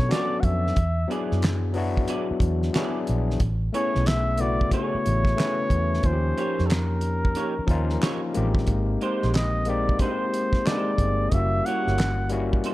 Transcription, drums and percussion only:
0.12 snare loud
0.12 clap medium
0.12 closed hi-hat medium
0.43 kick medium
0.43 closed hi-hat medium
0.67 snare soft
0.76 kick loud
0.76 closed hi-hat medium
1.11 closed hi-hat medium
1.31 snare soft
1.42 snare loud
1.42 clap medium
1.42 closed hi-hat medium
1.74 open hi-hat soft
1.97 kick medium
2.08 closed hi-hat medium
2.40 kick loud
2.40 closed hi-hat medium
2.63 snare soft
2.75 snare loud
2.75 clap medium
2.75 closed hi-hat medium
3.07 closed hi-hat medium
3.31 snare soft
3.40 kick loud
3.40 closed hi-hat medium
3.74 closed hi-hat medium
3.95 snare soft
4.06 snare loud
4.06 clap medium
4.06 closed hi-hat medium
4.37 closed hi-hat medium
4.61 kick medium
4.71 kick medium
4.71 closed hi-hat medium
5.06 closed hi-hat medium
5.25 kick medium
5.25 snare soft
5.39 snare loud
5.39 clap medium
5.39 closed hi-hat medium
5.70 kick medium
5.70 closed hi-hat medium
5.94 snare soft
6.03 kick loud
6.03 closed hi-hat medium
6.38 closed hi-hat medium
6.59 snare soft
6.70 snare loud
6.70 clap medium
6.70 closed hi-hat medium
7.01 closed hi-hat medium
7.25 kick medium
7.35 closed hi-hat medium
7.68 kick loud
7.68 closed hi-hat medium
7.90 snare soft
8.02 snare loud
8.02 clap medium
8.02 closed hi-hat medium
8.34 closed hi-hat medium
8.55 kick loud
8.55 snare soft
8.67 kick loud
8.67 closed hi-hat medium
9.01 closed hi-hat medium
9.23 snare soft
9.34 snare loud
9.34 clap medium
9.34 closed hi-hat medium
9.65 closed hi-hat medium
9.89 kick medium
9.99 kick medium
9.99 closed hi-hat medium
10.34 closed hi-hat medium
10.53 kick medium
10.53 snare soft
10.67 snare loud
10.67 clap medium
10.67 closed hi-hat medium
10.98 kick medium
10.98 closed hi-hat medium
11.32 kick loud
11.32 closed hi-hat medium
11.66 closed hi-hat medium
11.87 snare soft
11.98 snare loud
11.98 clap medium
11.98 closed hi-hat medium
12.29 closed hi-hat medium
12.53 kick medium
12.64 closed hi-hat medium

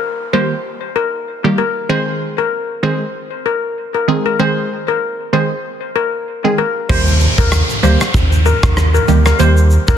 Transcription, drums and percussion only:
6.89 kick loud
6.89 crash loud
7.07 shaker medium
7.20 shaker medium
7.38 kick medium
7.38 shaker medium
7.52 cross-stick medium
7.52 shaker medium
7.70 shaker medium
7.83 shaker medium
8.01 cross-stick loud
8.01 shaker medium
8.14 kick medium
8.14 high bongo medium
8.14 shaker medium
8.32 shaker soft
8.46 high bongo medium
8.46 shaker medium
8.63 kick loud
8.63 cross-stick loud
8.63 shaker medium
8.77 cross-stick medium
8.77 shaker medium
8.95 shaker medium
9.08 high bongo medium
9.08 low bongo medium
9.08 shaker soft
9.26 cross-stick medium
9.26 shaker medium
9.39 shaker medium
9.57 shaker soft
9.70 shaker medium
9.88 kick loud
9.88 shaker medium

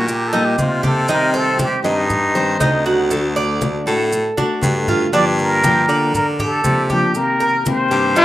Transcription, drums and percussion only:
0.08 high conga soft
0.08 maracas medium
0.34 high conga soft
0.34 maracas soft
0.58 high conga medium
0.58 maracas medium
0.84 high conga medium
0.84 maracas soft
1.08 high conga soft
1.08 maracas medium
1.33 high conga soft
1.33 maracas soft
1.59 high conga medium
1.59 maracas medium
1.85 high conga soft
1.85 maracas soft
2.10 high conga soft
2.10 low conga medium
2.10 maracas medium
2.35 high conga soft
2.35 maracas soft
2.61 high conga medium
2.61 maracas medium
2.85 maracas soft
3.11 high conga soft
3.11 maracas medium
3.36 high conga soft
3.36 maracas soft
3.61 high conga medium
3.61 maracas medium
3.87 high conga soft
3.87 maracas soft
4.12 high conga soft
4.12 maracas medium
4.38 high conga medium
4.38 maracas soft
4.63 high conga medium
4.63 maracas medium
4.88 low conga medium
4.88 maracas soft
5.13 high conga soft
5.13 maracas medium
5.39 high conga soft
5.39 maracas soft
5.64 high conga medium
5.64 maracas medium
5.89 high conga soft
5.89 maracas soft
6.15 high conga soft
6.15 low conga medium
6.15 maracas medium
6.39 high conga soft
6.39 low conga medium
6.39 maracas soft
6.64 high conga medium
6.64 maracas medium
6.89 high conga medium
6.89 maracas soft
7.15 high conga soft
7.15 maracas medium
7.40 high conga soft
7.40 maracas soft
7.66 high conga medium
7.66 maracas medium
7.91 high conga soft
7.91 maracas soft
8.16 high conga soft
8.16 maracas medium

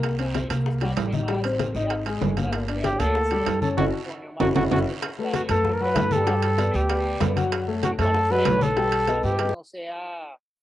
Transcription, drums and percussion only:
0.04 high bongo medium
0.04 high conga soft
0.04 high timbale medium
0.04 long guiro medium
0.19 high conga soft
0.19 high timbale medium
0.35 high bongo medium
0.35 high conga medium
0.35 high timbale medium
0.35 low timbale medium
0.35 short guiro medium
0.50 high bongo soft
0.50 high conga soft
0.50 high timbale medium
0.50 short guiro medium
0.66 high bongo medium
0.66 high conga soft
0.66 long guiro medium
0.81 high bongo soft
0.81 high conga soft
0.81 high timbale medium
0.97 high bongo soft
0.97 low bongo medium
0.97 high conga soft
0.97 high timbale medium
0.97 low timbale medium
0.97 short guiro medium
1.13 high bongo soft
1.13 high conga medium
1.13 short guiro medium
1.28 high bongo medium
1.28 high timbale medium
1.28 long guiro medium
1.44 high conga soft
1.44 high timbale medium
1.59 high bongo medium
1.59 high conga medium
1.59 high timbale medium
1.59 low timbale medium
1.59 short guiro medium
1.75 high bongo soft
1.75 high conga soft
1.75 short guiro medium
1.90 high bongo medium
1.90 high conga soft
1.90 high timbale medium
1.90 long guiro medium
2.06 high bongo soft
2.06 high conga soft
2.06 high timbale medium
2.22 high bongo soft
2.22 low bongo medium
2.22 high conga medium
2.22 low timbale medium
2.22 short guiro medium
2.37 high bongo soft
2.37 high conga medium
2.37 high timbale medium
2.37 short guiro medium
2.53 high bongo medium
2.53 high timbale medium
2.53 long guiro medium
2.69 high conga soft
2.69 high timbale medium
2.84 high bongo medium
2.84 high conga medium
2.84 high timbale medium
2.84 low timbale medium
2.84 short guiro medium
3.00 high bongo soft
3.00 high conga soft
3.00 high timbale medium
3.00 short guiro medium
3.15 high bongo medium
3.15 high conga soft
3.15 long guiro medium
3.31 high bongo soft
3.31 high conga soft
3.31 high timbale medium
3.47 high bongo soft
3.47 low bongo medium
3.47 high conga soft
3.47 high timbale medium
3.47 low timbale medium
3.47 short guiro medium
3.62 high bongo soft
3.62 high conga medium
3.62 short guiro medium
3.78 low bongo medium
3.78 high conga medium
3.78 high timbale medium
3.78 long guiro loud
4.40 low bongo medium
4.40 high conga loud
4.40 high timbale loud
4.40 long guiro medium
4.55 low bongo medium
4.55 high conga medium
4.55 high timbale loud
4.55 long guiro medium
4.71 low bongo loud
4.71 high conga medium
4.71 high timbale medium
4.71 long guiro medium
5.02 high bongo medium
5.02 high conga soft
5.02 high timbale loud
5.02 long guiro medium
5.18 high bongo soft
5.18 high conga soft
5.33 high bongo medium
5.33 high conga medium
5.33 high timbale medium
5.33 low timbale medium
5.33 short guiro medium
5.49 low conga medium
5.49 high timbale medium
5.49 short guiro medium
5.64 high bongo medium
5.64 high conga soft
5.64 low conga medium
5.64 long guiro medium
5.80 high bongo soft
5.80 high conga soft
5.96 high bongo medium
5.96 low bongo medium
5.96 high conga medium
5.96 high timbale medium
5.96 low timbale medium
5.96 short guiro medium
6.11 high bongo soft
6.11 high conga medium
6.11 short guiro medium
6.27 high bongo medium
6.27 high conga soft
6.27 high timbale medium
6.27 long guiro medium
6.42 high bongo soft
6.42 high conga soft
6.42 high timbale medium
6.58 high bongo medium
6.58 high conga medium
6.58 high timbale medium
6.58 low timbale medium
6.58 short guiro medium
6.74 high bongo soft
6.74 high conga soft
6.74 short guiro medium
6.89 high bongo medium
6.89 high conga soft
6.89 high timbale medium
6.89 long guiro medium
7.05 high conga soft
7.20 high bongo medium
7.20 low bongo medium
7.20 high conga medium
7.20 high timbale medium
7.20 low timbale medium
7.20 short guiro medium
7.36 high bongo soft
7.36 high conga medium
7.36 high timbale medium
7.36 short guiro medium
7.52 high bongo medium
7.52 high conga soft
7.52 high timbale medium
7.52 long guiro medium
7.68 high bongo soft
7.68 high conga soft
7.83 high bongo medium
7.83 high conga medium
7.83 high timbale medium
7.83 low timbale medium
7.83 short guiro medium
7.99 low conga medium
7.99 high timbale loud
7.99 short guiro medium
8.14 high bongo medium
8.14 high conga soft
8.14 long guiro medium
8.30 high bongo soft
8.30 high conga soft
8.45 high bongo medium
8.45 low bongo medium
8.45 high conga medium
8.45 high timbale loud
8.45 low timbale medium
8.45 short guiro medium
8.61 high bongo soft
8.61 high conga medium
8.61 short guiro medium
8.77 high bongo medium
8.77 high timbale medium
8.77 long guiro medium
8.92 high bongo soft
8.92 high conga soft
8.92 high timbale medium
9.07 high bongo medium
9.07 high conga medium
9.07 high timbale medium
9.07 low timbale medium
9.07 short guiro medium
9.23 high bongo soft
9.23 high conga soft
9.23 short guiro medium
9.38 high bongo medium
9.38 high conga soft
9.38 high timbale medium
9.38 long guiro medium
9.49 high bongo medium

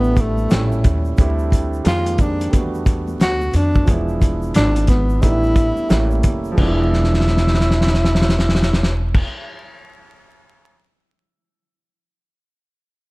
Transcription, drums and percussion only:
0.04 shaker soft
0.16 kick loud
0.16 closed hi-hat medium
0.16 shaker medium
0.38 high conga medium
0.38 shaker soft
0.50 snare loud
0.50 closed hi-hat medium
0.50 shaker medium
0.72 high conga medium
0.72 shaker soft
0.84 kick medium
0.84 closed hi-hat medium
0.84 low conga medium
0.84 shaker medium
1.05 shaker soft
1.17 kick loud
1.17 closed hi-hat medium
1.17 shaker medium
1.39 shaker soft
1.52 kick medium
1.52 closed hi-hat medium
1.52 shaker medium
1.73 shaker soft
1.85 snare loud
1.85 closed hi-hat medium
1.85 shaker medium
2.06 closed hi-hat medium
2.06 high conga medium
2.06 shaker soft
2.18 kick medium
2.18 closed hi-hat medium
2.18 low conga medium
2.18 shaker soft
2.41 closed hi-hat medium
2.41 shaker medium
2.53 kick medium
2.53 closed hi-hat medium
2.53 low conga medium
2.53 shaker medium
2.74 shaker soft
2.86 kick loud
2.86 closed hi-hat medium
2.86 shaker soft
3.08 high conga medium
3.08 shaker soft
3.21 snare loud
3.21 closed hi-hat medium
3.21 shaker medium
3.41 high conga medium
3.41 shaker soft
3.53 closed hi-hat medium
3.53 low conga medium
3.53 shaker medium
3.75 kick medium
3.75 shaker soft
3.87 kick loud
3.87 closed hi-hat medium
3.87 shaker medium
4.08 shaker soft
4.21 kick medium
4.21 closed hi-hat medium
4.21 high conga soft
4.21 shaker medium
4.42 shaker soft
4.54 snare loud
4.54 closed hi-hat medium
4.54 shaker medium
4.76 closed hi-hat medium
4.76 high conga medium
4.76 shaker soft
4.87 kick medium
4.87 snare soft
4.87 closed hi-hat medium
4.87 low conga medium
4.87 shaker soft
5.09 shaker medium
5.22 kick medium
5.22 closed hi-hat medium
5.22 low conga medium
5.22 shaker medium
5.43 shaker soft
5.56 kick loud
5.56 closed hi-hat medium
5.56 shaker medium
5.77 high conga medium
5.77 shaker soft
5.90 snare loud
5.90 closed hi-hat medium
5.90 shaker medium
6.11 high conga medium
6.11 shaker soft
6.23 kick medium
6.23 closed hi-hat medium
6.23 low conga medium
6.23 shaker soft
6.44 shaker soft
6.57 kick medium
6.57 crash loud
6.57 high conga medium
6.93 snare soft
7.04 snare soft
7.14 snare medium
7.21 snare soft
7.27 snare medium
7.37 snare medium
7.47 snare medium
7.54 snare medium
7.60 snare medium
7.71 snare medium
7.81 snare medium
7.87 snare medium
7.94 snare medium
8.04 snare medium
8.15 snare medium
8.22 snare medium
8.29 snare medium
8.39 snare medium
8.49 snare medium
8.55 snare medium
8.62 snare medium
8.73 snare medium
8.83 snare medium
9.14 kick loud
9.14 crash loud

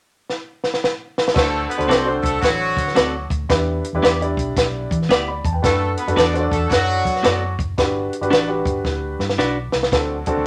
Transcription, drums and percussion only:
0.29 snare medium
0.64 snare medium
0.74 snare medium
0.84 snare medium
1.18 snare medium
1.28 snare medium
1.36 kick loud
1.36 snare loud
1.36 crash medium
1.71 closed hi-hat medium
1.80 closed hi-hat soft
1.91 snare loud
1.91 closed hi-hat medium
2.24 kick medium
2.24 closed hi-hat medium
2.43 kick medium
2.43 snare loud
2.43 closed hi-hat medium
2.77 kick medium
2.77 closed hi-hat medium
2.88 snare soft
2.96 snare loud
2.96 closed hi-hat medium
3.30 kick medium
3.30 closed hi-hat medium
3.50 kick loud
3.50 snare loud
3.50 closed hi-hat medium
3.84 closed hi-hat medium
4.04 snare loud
4.04 closed hi-hat medium
4.22 closed hi-hat soft
4.37 kick medium
4.37 closed hi-hat medium
4.57 kick medium
4.57 snare loud
4.57 closed hi-hat medium
4.91 kick medium
4.91 closed hi-hat medium
5.02 snare soft
5.10 snare loud
5.10 closed hi-hat medium
5.45 kick medium
5.45 closed hi-hat medium
5.64 kick loud
5.64 snare loud
5.64 closed hi-hat medium
5.97 closed hi-hat medium
6.08 closed hi-hat medium
6.18 snare loud
6.18 closed hi-hat medium
6.35 closed hi-hat soft
6.52 kick medium
6.52 closed hi-hat medium
6.71 kick medium
6.71 snare loud
6.71 closed hi-hat medium
7.05 kick medium
7.05 closed hi-hat medium
7.16 snare soft
7.24 snare loud
7.24 closed hi-hat medium
7.59 kick medium
7.59 closed hi-hat medium
7.78 kick loud
7.78 snare medium
7.78 closed hi-hat medium
8.13 closed hi-hat medium
8.23 closed hi-hat soft
8.33 snare loud
8.33 closed hi-hat medium
8.65 kick medium
8.65 closed hi-hat medium
8.85 kick medium
8.85 snare medium
9.20 snare medium
9.30 snare medium
9.39 snare medium
9.72 snare medium
9.83 snare medium
9.92 kick medium
9.92 snare loud
9.92 closed hi-hat medium
10.26 kick medium
10.26 closed hi-hat medium

